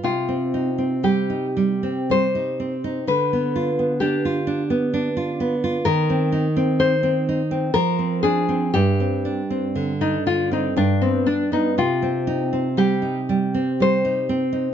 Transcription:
<<
  \new Staff \with { instrumentName = "Nylon-string guitar" } { \time 3/4 \key c \minor \tempo 4 = 60 f'4 g'4 c''4 | b'4 g'4. r8 | bes'4 c''4 bes'8 aes'8 | g'4~ g'16 ees'16 f'16 ees'16 d'16 c'16 d'16 ees'16 |
f'4 g'4 c''4 | }
  \new Staff \with { instrumentName = "Nylon-string guitar" } { \time 3/4 \key c \minor c16 c'16 ees'16 c'16 g16 ees'16 g16 c'16 g16 ees'16 c'16 ees'16 | d16 b16 f'16 b16 d'16 f'16 d'16 b16 d'16 f'16 b16 f'16 | ees16 c'16 ees'16 c'16 ees'16 c'16 ees'16 c'16 f16 c'16 d'16 c'16 | g,16 c'16 d'16 c'16 d16 d'16 d16 c'16 g,16 b16 d'16 b16 |
c16 c'16 ees'16 c'16 g16 ees'16 g16 c'16 g16 ees'16 c'16 ees'16 | }
>>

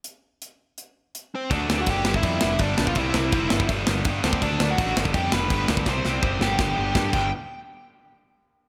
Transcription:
<<
  \new Staff \with { instrumentName = "Lead electric guitar" } { \time 4/4 \key g \major \tempo 4 = 165 r2. r8 <c' c''>8 | <d' d''>8. <fis' fis''>16 <g' g''>8. <e' e''>4~ <e' e''>16 <d' d''>8. <f' f''>16 | <e' e''>2 r4. <c' c''>8 | <d' d''>8. <fis' fis''>8. r8 <g' g''>8 <b' b''>4 r8 |
<c'' c'''>4. <g' g''>2 g''8 | r1 | }
  \new Staff \with { instrumentName = "Distorted electric guitar" } { \clef bass \time 4/4 \key g \major r1 | <d fis a d'>8 <d fis a d'>8 <d fis a d'>8 <g, d g b d'>8 <g, d g b d'>8 <g, d g b d'>8 <g, d g b d'>8 <g, d g b d'>8 | <c g c' e'>8 <c g c' e'>8 <c g c' e'>8 <g, d g b d'>8 <g, d g b d'>8 <g, d g b d'>8 <g, d g b d'>8 <g, d g b d'>8 | <d fis a d'>8 <d fis a d'>8 <d fis a d'>8 <g, d g b d'>8 <g, d g b d'>8 <g, d g b d'>8 <g, d g b d'>8 <g, d g b d'>8 |
<c g c' e'>8 <c g c' e'>8 <c g c' e'>8 <g, d g b d'>8 <g, d g b d'>8 <g, d g b d'>8 <g, d g b d'>8 <g, d g b d'>8 | r1 | }
  \new Staff \with { instrumentName = "Overdriven electric guitar" } { \clef bass \time 4/4 \key g \major r1 | <d a d'>8 <d a d'>8 <d a d'>8 <g, d g>8 <g, d g>8 <g, d g>8 <g, d g>8 <g, d g>8 | <c g c'>8 <c g c'>8 <c g c'>8 <g, d g>8 <g, d g>8 <g, d g>8 <g, d g>8 <g, d g>8 | <d a d'>8 <d a d'>8 <d a d'>8 <g, d g>8 <g, d g>8 <g, d g>8 <g, d g>8 <g, d g>8 |
<c g c'>8 <c g c'>8 <c g c'>8 <g, d g>8 <g, d g>8 <g, d g>8 <g, d g>8 <g, d g>8 | r1 | }
  \new Staff \with { instrumentName = "Picked electric bass" } { \clef bass \time 4/4 \key g \major r1 | d,8 d,8 fis,,8 g,,8 f,8 f,,8 g,,8 b,,8 | c,8 c,8 f,,8 g,,8 g,,8 g,,8 g,8 d,8 | d,8 d,8 a,,8 g,,8 f,8 f,,8 g,,8 d,8 |
c,8 c,8 fis,,8 g,,8 g,,8 g,,8 g,8 g,,8 | r1 | }
  \new DrumStaff \with { instrumentName = "Drums" } \drummode { \time 4/4 hh4 hh4 hh4 hh4 | <cymc bd>8 sn8 <cymc bd>8 sn16 bd16 <cymc bd>8 sn8 <cymc bd>8 sn16 bd16 | <cymc bd>8 sn8 <cymc bd>8 sn16 bd16 <cymc bd>8 sn8 <cymc bd>8 sn16 bd16 | <cymc bd>8 sn8 <cymc bd>8 sn16 bd16 <cymc bd>8 sn8 <cymc bd>8 sn16 bd16 |
<bd sn>8 sn8 bd8 sn8 <bd sn>4 <bd sn>8 <cymc bd>8 | r4 r4 r4 r4 | }
>>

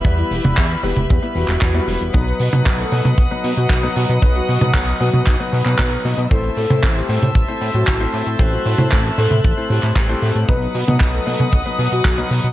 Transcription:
<<
  \new Staff \with { instrumentName = "String section" } { \time 4/4 \key b \phrygian \tempo 4 = 115 << { b''1 | dis'''1~ | dis'''1 | e'''1 |
fis'''1 | dis'''1 | } \\ { <g b' e''>1 | <dis'' fis''>1~ | <dis'' fis''>1 | <c'' e'' a''>1~ |
<c'' e'' a''>1 | <b' dis'' fis''>1 | } >> }
  \new Staff \with { instrumentName = "Soft synth lead" } { \time 4/4 \key b \phrygian r16 e'8 r8. g'8. r16 fis'4~ fis'16 r16 | b'16 r16 b'8 r16 a'8 r4 fis'8 r8. | r16 fis'8 r8. fis'8. r16 b'4~ b'16 r16 | a'16 r16 a'8 r16 g'8 r4 fis'8 r8. |
r16 fis'8 r8. a'8. r16 g'4~ g'16 r16 | b'16 r16 b'8 r16 a'8 r4 fis'8 r8. | }
  \new Staff \with { instrumentName = "Grand piano" } { \time 4/4 \key b \phrygian <g b e' b'>8 r16 <g b e' b'>8. <g b e' b'>16 r8 <g b e' b'>8. r16 <g b e' b'>8. | <fis b dis' b'>8 r16 <fis b dis' b'>8. <fis b dis' b'>16 r8 <fis b dis' b'>8. r16 <fis b dis' b'>8. | <fis b dis' b'>8 r16 <fis b dis' b'>8. <fis b dis' b'>16 r8 <fis b dis' b'>8 <fis b dis' b'>16 <fis b dis'>8 <fis b dis' dis''>16 r16 | <a c' e' c''>8 r16 <a c' e' c''>8. <a c' e' c''>16 r8 <a c' e' c''>8. r16 <a c' e' c''>8. |
<a c' e' c''>8 r16 <a c' e' c''>8. <a c' e' c''>16 r8 <a c' e' c''>8. r16 <a c' e' c''>8. | <fis b dis' b'>8 r16 <fis b dis' b'>8. <fis b dis' b'>16 r8 <fis b dis' b'>8. r16 <fis b dis' b'>8. | }
  \new Staff \with { instrumentName = "Analog synth bass" } { \clef bass \time 4/4 \key b \phrygian e,16 r16 e,,16 e,,16 e,16 r16 e,,16 e,,16 e,16 r16 e,,16 e,,16 e,16 r16 e,,16 e,,16 | b,,16 r16 b,16 b,16 b,,16 r16 b,16 b,16 b,,16 r16 b,16 b,16 b,,16 r16 b,16 b,16 | b,,16 r16 b,16 b,16 b,,16 r16 b,16 b,16 b,,16 r16 b,16 b,16 b,,16 r16 b,16 b,16 | a,,16 r16 a,16 a,16 a,,16 r16 a,16 a,16 a,,16 r16 a,16 a,16 a,,16 r16 a,16 a,16 |
a,,16 r16 a,16 a,16 a,,16 r16 a,16 a,16 a,,16 r16 a,16 a,16 a,,16 r16 a,16 a,16 | b,,16 r16 b,16 b,16 b,,16 r16 b,16 b,16 b,,16 r16 b,16 b,16 b,,16 r16 b,16 b,16 | }
  \new DrumStaff \with { instrumentName = "Drums" } \drummode { \time 4/4 <hh bd tamb>16 hh16 <hho tamb>16 <hh tamb tommh>16 <hc hh bd tamb>16 hh16 <hho tamb>16 <hh tamb tommh>16 <hh bd tamb>16 hh16 <hho tamb>16 <hc hh tamb>16 <hc hh bd>16 hh16 <hho tamb>16 <hh tamb>16 | <hh bd tamb>16 hh16 <hho tamb>16 <hh tamb tommh>16 <hc hh bd tamb>16 hh16 <hho tamb>16 <hh tamb tommh>16 <hh bd tamb>16 hh16 <hho tamb>16 <hh tamb>16 <hc hh bd tamb>16 hh16 <hho tamb>16 <hh tamb>16 | <hh bd tamb>16 hh16 <hho tamb>16 <hh tamb tommh>16 <hc hh bd tamb>16 hh16 <hho tamb>16 <hh tamb tommh>16 <hc hh bd tamb>16 hh16 <hho tamb>16 <hc hh tamb>16 <hc hh bd>16 hh16 <hho tamb>16 <hh tamb>16 | <hh bd tamb>16 hh16 <hho tamb>16 <hh tamb tommh>16 <hc hh bd tamb>16 hh16 <hho tamb>16 <hh tamb tommh>16 <hh bd tamb>16 hh16 <hho tamb>16 <hh tamb>16 <hc hh bd tamb>16 hh16 <hho tamb>16 <hh tamb>16 |
<hh bd tamb>16 hh16 <hho tamb>16 <hh tamb tommh>16 <hc hh bd tamb>16 hh16 <hho tamb>16 <hh tamb tommh>16 <hh bd tamb>16 hh16 <hho tamb>16 <hc hh tamb>16 <hc hh bd tamb>16 hh16 <hho tamb>16 <hh tamb>16 | <hh bd tamb>16 hh16 <hho tamb>16 <hh tamb tommh>16 <hc hh bd tamb>16 hh16 <hho tamb>16 <hh tamb tommh>16 <hh bd tamb>16 hh16 <hho tamb>16 <hh tamb>16 <hc hh bd tamb>16 hh16 <hho tamb>16 <hh tamb>16 | }
>>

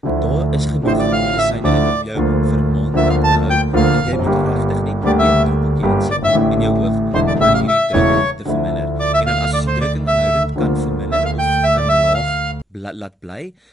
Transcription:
<<
  \new Staff \with { instrumentName = "Bandoneon" } { \time 4/4 \key d \minor \tempo 4 = 114 r4. c''16 d''16 f''8 e''8 d''8. r16 | r4. e''16 f''16 a''8 g''8 f''8. r16 | r4. d''16 e''8 r4 r16 d''16 e''16~ | e''16 r4 r16 c''16 d''16 e''16 f''16 e''8 cis''8. r16 |
r4 d''16 e''16 f''8 d''16 c''16 d''8 e''8. r16 | r4 e''16 f''16 g''8 e''16 d''16 e''8 f''8. r16 | }
  \new Staff \with { instrumentName = "Grand piano" } { \clef bass \time 4/4 \key d \minor <d, d f a e'>4. <a,, a, d f a e'>4. <d, d f a e'>8 r8 | <d, d f bes f'>4. <d, d f bes f'>4. <d, d f bes f'>8 r32 e,32 f,32 fis,32 | <g,, g, d g bes g'>4. <d, d g bes g'>4. <g,, g, d g bes g'>8 r32 fis,,32 g,,32 gis,,32 | <a,, a, d e a e'>4. <e,, e, d e a e'>8 <a,, a, cis e a e'>8 r8 <e,, e, cis e a e'>8 r8 |
<d, d f a e'>1 | <d, d f bes f'>1 | }
  \new Staff \with { instrumentName = "Double bass" } { \clef bass \time 4/4 \key d \minor d,4. a,,4. d,8 r8 | d,4. d,4. d,8 f,,8 | g,,4. d,4. g,,8 g,,8 | a,,4. e,,8 a,,8 r8 e,,8 r8 |
d,1 | d,1 | }
>>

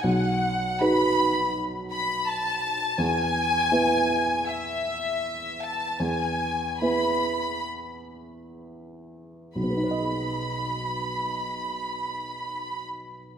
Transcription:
<<
  \new Staff \with { instrumentName = "Violin section" } { \time 4/4 \key b \mixolydian \tempo 4 = 76 fis''4 b''4 r8 b''8 a''4 | gis''2 e''4. a''8 | gis''4 b''4 r2 | b''1 | }
  \new Staff \with { instrumentName = "Grand piano" } { \time 4/4 \key b \mixolydian b,,4 <dis' fis' b'>2. | e,4 <b e' b'>2. | e,4 <b e' b'>2. | <b,, b, b dis' b' dis''>1 | }
>>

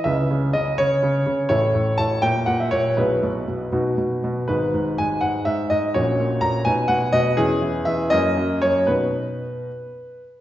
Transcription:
<<
  \new Staff \with { instrumentName = "Grand piano" } { \time 6/8 \key b \mixolydian \tempo 4. = 82 << { e''4 dis''8 cis''4. | cis''4 a''8 g''8 fis''16 e''16 cis''8 | b'4. r4. | \key b \major b'4 gis''8 fis''8 e''8 dis''8 |
cis''4 ais''8 gis''8 fis''8 dis''8 | gis'4 e''8 dis''4 cis''8 | b'2~ b'8 r8 | } \\ { <e' b'>2. | <e' a'>4. e'4. | <e' gis'>4. <dis' fis'>4. | <dis' gis'>2. |
<cis' fis'>4. <dis' fis'>4. | <cis' e'>4. <ais cis'>4. | r2. | } >> }
  \new Staff \with { instrumentName = "Grand piano" } { \clef bass \time 6/8 \key b \mixolydian <cis, cis>8 cis8 cis8 cis8 cis8 cis8 | <a,, a,>8 a,8 a,8 ais,8 ais,8 ais,8 | <b,, b,>8 b,8 b,8 b,8 b,8 b,8 | \key b \major <gis,, gis,>8 gis,8 gis,8 gis,8 gis,8 gis,8 |
<ais,, ais,>8 ais,8 ais,8 b,8 b,8 b,8 | <e, e>8 e8 e8 fis,8 fis,8 fis,8 | <b, b dis'>4. r4. | }
>>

